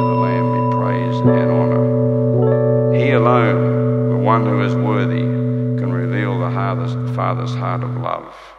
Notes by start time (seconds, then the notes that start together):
Already playing: B2 B3 A4 C#5 D5 B5
1.24 B2 B3 A4 C#5
1.29 D5
2.33 B2
2.38 B3
2.42 A4
2.47 C#5
2.52 D5